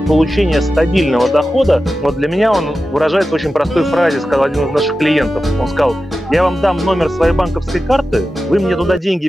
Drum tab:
HH |xxxxxxxx|xxxxxxxx|xxxxxxxx|xxxxxxxx|
SD |--r--r--|r--r--r-|--r--r--|r--r--r-|
BD |o--oo--o|o--oo--o|o--oo--o|o--oo--o|

HH |xxxxxxxx|
SD |--r--r--|
BD |o--oo--o|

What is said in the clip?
получения стабильного дохода. Вот для меня он выражается в очень простой фразе, сказал один из наших клиентов. Он сказал, я вам дам номер своей банковской карты, вы мне туда деньги